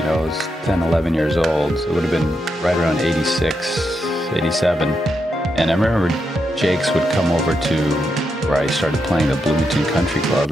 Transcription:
0.00 0.89 D#3 medium
0.00 0.89 C#4 medium
0.00 0.89 F#4 medium
0.00 0.67 D#5 loud
0.15 kick medium
0.27 0.46 C#4 loud
0.27 0.46 D#4 medium
0.27 0.46 F#4 medium
0.27 0.46 A#4 loud
0.40 finger snap loud
0.66 0.92 C#4 loud
0.66 0.92 D#4 medium
0.66 0.93 F#4 medium
0.66 0.93 A#4 loud
0.66 kick medium
0.92 5.02 F3 medium
0.92 5.02 C4 medium
0.92 5.02 G#4 medium
0.92 kick loud
1.18 1.46 C5 loud
1.31 kick medium
1.44 1.71 A#4 loud
1.44 finger snap loud
1.70 1.95 G#4 medium
1.70 kick medium
1.96 2.69 A#4 medium
2.21 2.46 C4 medium
2.21 2.46 F4 medium
2.21 2.46 G#4 medium
2.21 2.46 C5 medium
2.21 kick medium
2.47 finger snap loud
2.73 2.98 C4 medium
2.73 2.98 F4 medium
2.73 2.98 G#4 medium
2.73 2.98 C5 loud
2.99 3.79 C5 loud
2.99 closed hi-hat medium
3.12 closed hi-hat medium
3.25 3.49 C4 medium
3.25 3.49 F4 medium
3.25 3.49 G#4 medium
3.25 3.50 C5 medium
3.25 closed hi-hat medium
3.38 kick medium
3.38 closed hi-hat soft
3.51 finger snap loud
3.51 closed hi-hat medium
3.63 closed hi-hat medium
3.76 3.89 C4 medium
3.76 3.89 F4 medium
3.76 3.89 G#4 medium
3.76 4.04 A#4 loud
3.76 3.89 C5 medium
3.76 kick medium
3.76 closed hi-hat medium
3.90 closed hi-hat soft
4.03 4.21 C4 medium
4.03 4.21 F4 medium
4.03 4.28 G#4 medium
4.03 4.21 G#4 medium
4.03 4.21 C5 medium
4.29 4.56 C5 medium
4.41 4.60 C4 medium
4.41 4.60 F4 medium
4.41 4.60 G#4 medium
4.41 4.60 D#5 medium
4.54 4.80 D#5 loud
4.80 5.06 C4 medium
4.80 5.06 F4 medium
4.80 5.06 G#4 medium
4.80 5.34 D#5 loud
4.80 5.06 D#5 loud
5.06 8.90 C#3 medium
5.06 8.90 C4 medium
5.06 8.90 A#4 medium
5.06 5.14 A#4 loud
5.06 kick loud
5.06 snare medium
5.06 riser medium
5.32 5.40 C#4 medium
5.32 5.56 C#4 medium
5.32 5.56 F4 medium
5.32 5.56 A#4 medium
5.32 5.56 C5 medium
5.32 5.60 F5 loud
5.45 5.52 C4 medium
5.45 kick medium
5.58 5.65 A#3 medium
5.58 5.84 C#5 medium
5.58 snare medium
5.71 5.78 A#4 medium
5.84 6.08 C#4 medium
5.84 6.08 F4 medium
5.84 6.08 A#4 medium
5.84 6.08 C5 medium
5.84 kick medium
6.10 6.17 C4 medium
6.10 snare medium
6.35 6.59 C#4 medium
6.35 6.60 F4 medium
6.35 6.43 A#4 medium
6.35 6.60 A#4 medium
6.35 6.60 C5 medium
6.35 6.63 C#5 medium
6.35 kick medium
6.48 6.56 F4 medium
6.61 6.87 D#5 medium
6.61 snare medium
6.87 6.95 A#3 medium
6.87 7.11 C#4 medium
6.87 7.11 F4 medium
6.87 7.11 A#4 medium
6.87 7.11 C5 medium
6.87 7.41 D#5 loud
7.13 7.21 A#4 loud
7.13 snare medium
7.13 closed hi-hat medium
7.26 closed hi-hat medium
7.39 7.46 C#4 medium
7.39 7.63 C#4 medium
7.39 7.63 F4 medium
7.39 7.63 A#4 medium
7.39 7.63 C5 medium
7.39 7.66 F5 loud
7.39 closed hi-hat medium
7.52 7.59 C4 medium
7.52 kick medium
7.52 closed hi-hat medium
7.65 7.72 A#3 medium
7.65 7.91 C#5 medium
7.65 snare medium
7.65 closed hi-hat medium
7.78 7.85 A#4 medium
7.78 closed hi-hat medium
7.91 8.15 C#4 medium
7.91 8.15 F4 medium
7.91 8.15 A#4 medium
7.91 8.15 C5 medium
7.91 closed hi-hat medium
8.04 closed hi-hat soft
8.16 8.24 C4 medium
8.16 snare medium
8.16 closed hi-hat medium
8.30 closed hi-hat soft
8.42 8.66 C#4 medium
8.42 8.67 F4 medium
8.42 8.50 A#4 medium
8.42 8.69 A#4 medium
8.42 8.67 A#4 medium
8.42 8.67 C5 medium
8.42 kick medium
8.42 closed hi-hat medium
8.55 8.63 F4 medium
8.55 closed hi-hat medium
8.68 8.93 C5 medium
8.68 snare medium
8.68 closed hi-hat medium
8.81 closed hi-hat soft
8.94 9.01 A#2 medium
8.94 10.45 D3 medium
8.94 10.45 A#3 medium
8.94 9.35 D4 medium
8.94 9.35 F4 medium
8.94 10.45 G#4 medium
8.94 9.35 G#4 medium
8.94 9.35 A#4 medium
8.94 9.42 C5 loud
8.94 kick medium
8.94 closed hi-hat medium
9.07 closed hi-hat medium
9.20 9.27 F4 loud
9.20 kick loud
9.20 snare medium
9.20 closed hi-hat medium
9.33 closed hi-hat medium
9.46 9.53 A#3 medium
9.46 9.70 D4 medium
9.46 9.70 F4 medium
9.46 9.70 G#4 medium
9.46 9.70 A#4 medium
9.46 9.73 D5 loud
9.46 closed hi-hat medium
9.59 9.66 G#3 medium
9.59 kick medium
9.59 closed hi-hat medium
9.71 9.79 A#2 medium
9.71 9.98 A#4 medium
9.71 snare medium
9.71 closed hi-hat medium
9.84 9.92 F4 medium
9.84 closed hi-hat medium
9.97 10.22 D4 medium
9.97 10.22 F4 medium
9.97 10.22 G#4 medium
9.97 10.22 C5 medium
9.97 kick medium
9.97 closed hi-hat medium
10.11 closed hi-hat soft
10.23 10.31 G#3 medium
10.23 snare medium
10.23 closed hi-hat medium
10.37 closed hi-hat soft

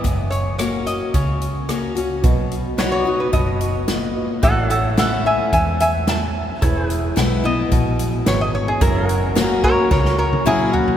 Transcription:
0.00 1.08 F#2 medium
0.00 0.30 D#5 medium
0.04 0.99 F#1 medium
0.04 kick medium
0.04 closed hi-hat medium
0.30 0.57 C#5 medium
0.30 closed hi-hat medium
0.58 1.11 F#3 soft
0.58 1.11 A#3 medium
0.58 1.12 C#4 medium
0.58 1.12 F#4 medium
0.58 0.87 C#5 medium
0.58 cross-stick loud
0.58 closed hi-hat medium
0.86 1.14 D#5 medium
0.86 closed hi-hat medium
1.14 2.09 C#2 medium
1.14 2.18 C#3 medium
1.14 1.92 C#5 medium
1.14 kick medium
1.14 closed hi-hat medium
1.41 closed hi-hat medium
1.69 1.95 F#3 medium
1.69 1.95 A#3 medium
1.69 1.96 C#4 medium
1.69 1.94 F#4 medium
1.69 cross-stick medium
1.69 closed hi-hat medium
1.95 2.23 C#4 soft
1.95 2.22 F#4 soft
1.95 closed hi-hat medium
2.22 3.19 B1 medium
2.22 3.28 B2 medium
2.22 4.11 F#4 medium
2.22 4.12 B4 medium
2.22 4.13 D#5 medium
2.22 kick loud
2.22 closed hi-hat medium
2.51 closed hi-hat medium
2.78 3.05 F#3 medium
2.78 3.05 B3 medium
2.78 3.05 D#4 medium
2.78 3.04 F#4 medium
2.78 4.41 B4 medium
2.78 2.91 C#5 medium
2.78 3.05 C#5 medium
2.78 4.42 F#5 medium
2.78 snare loud
2.78 closed hi-hat medium
2.92 3.19 C#5 medium
3.05 3.33 D#4 soft
3.05 3.32 F#4 soft
3.05 4.42 D#5 medium
3.20 3.33 B4 medium
3.33 4.28 F#1 medium
3.33 3.85 B2 medium
3.33 3.86 D#5 medium
3.33 kick medium
3.33 closed hi-hat soft
3.61 closed hi-hat medium
3.88 4.40 A#2 medium
3.88 snare medium
3.88 closed hi-hat medium
4.15 4.43 F#4 medium
4.15 4.43 B4 medium
4.15 4.44 D#5 medium
4.42 5.38 A1 medium
4.42 5.47 A2 medium
4.42 6.58 E4 medium
4.42 4.69 A4 medium
4.42 6.58 A4 medium
4.42 4.68 B4 medium
4.42 6.59 C#5 medium
4.42 4.69 D#5 medium
4.42 4.70 F#5 medium
4.42 kick loud
4.42 closed hi-hat medium
4.68 6.60 A4 medium
4.68 4.96 A4 medium
4.68 6.61 C#5 medium
4.68 6.61 E5 medium
4.68 4.97 F#5 medium
4.68 closed hi-hat medium
4.97 5.50 E3 medium
4.97 5.50 A3 medium
4.97 5.50 C#4 medium
4.97 5.51 E4 medium
4.97 5.24 A4 medium
4.97 5.25 F#5 medium
4.97 snare loud
4.97 closed hi-hat medium
5.26 5.51 E5 medium
5.26 5.52 G#5 medium
5.53 6.48 E2 medium
5.53 6.05 G#2 medium
5.53 5.78 E5 medium
5.53 5.80 G#5 medium
5.53 kick medium
5.53 closed hi-hat medium
5.80 6.06 E5 medium
5.80 6.07 G#5 medium
5.80 closed hi-hat medium
6.07 6.60 F#2 medium
6.07 6.62 A5 medium
6.07 snare loud
6.07 closed hi-hat medium
6.61 7.10 E1 medium
6.61 7.66 E2 medium
6.61 8.23 E4 medium
6.61 8.80 E4 medium
6.61 8.24 G#4 medium
6.61 6.82 A4 medium
6.61 8.24 B4 medium
6.61 6.88 C#5 medium
6.61 kick loud
6.61 closed hi-hat medium
6.82 8.79 G#4 medium
6.88 8.80 B4 medium
6.88 closed hi-hat medium
7.16 7.64 B1 medium
7.16 7.43 E3 medium
7.16 7.43 G#3 medium
7.16 7.43 B3 medium
7.16 7.43 E4 medium
7.16 snare loud
7.16 closed hi-hat medium
7.44 7.72 B3 medium
7.44 7.71 E4 medium
7.44 8.25 D#5 loud
7.72 8.18 A#1 medium
7.72 8.76 B2 medium
7.72 kick loud
7.72 closed hi-hat medium
7.99 closed hi-hat medium
8.26 8.73 G#1 medium
8.26 8.79 E2 medium
8.26 8.81 E4 soft
8.26 8.82 G#4 soft
8.26 8.82 B4 medium
8.26 8.40 C#5 medium
8.26 snare loud
8.26 closed hi-hat medium
8.41 8.54 D#5 medium
8.55 8.68 C#5 medium
8.68 8.81 G#4 medium
8.80 9.76 F#1 medium
8.80 9.86 F#2 medium
8.80 10.96 C#4 medium
8.80 10.97 F#4 medium
8.80 9.07 G#4 medium
8.80 9.35 A#4 loud
8.80 10.97 A#4 medium
8.80 10.97 C#5 medium
8.80 9.08 E5 medium
8.80 kick loud
8.80 closed hi-hat medium
9.07 10.97 A#4 medium
9.07 10.97 F#5 medium
9.07 closed hi-hat medium
9.35 9.88 F#3 medium
9.35 9.88 A#3 medium
9.35 9.89 C#4 medium
9.35 9.89 F#4 medium
9.35 snare loud
9.35 closed hi-hat medium
9.64 9.90 A#4 loud
9.64 9.90 C#5 loud
9.64 kick medium
9.91 10.86 C#2 medium
9.91 10.95 C#3 medium
9.91 10.17 A#4 medium
9.91 10.18 C#5 medium
9.91 kick loud
9.91 snare medium
10.05 snare medium
10.18 10.44 A#4 medium
10.18 10.46 C#5 medium
10.33 high tom medium
10.46 10.97 F#3 loud
10.46 10.97 A#3 loud
10.46 10.97 C#4 loud
10.46 10.72 E4 medium
10.46 10.97 F#4 loud
10.46 10.73 G#4 loud
10.46 mid tom medium
10.73 10.97 F#4 medium
10.73 floor tom medium
10.88 floor tom medium

